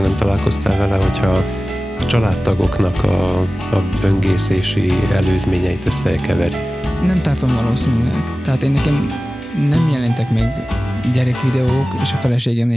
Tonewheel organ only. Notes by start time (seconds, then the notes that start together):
Already playing: F#3 G#3 B3 D4
1.03 D#3 G#3 C4 G5
1.34 G#3 B3 D4 F#4
4.90 G#3 B3 D4 F#4
8.77 B3 C#4 E4 G4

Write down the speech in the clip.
nem találkoztál vele, hogyha a családtagoknak a, a böngészési előzményeit összekeveri. Nem tartom valószínűleg. Tehát én nekem nem jelentek meg gyerekvideók, és a feleségemnél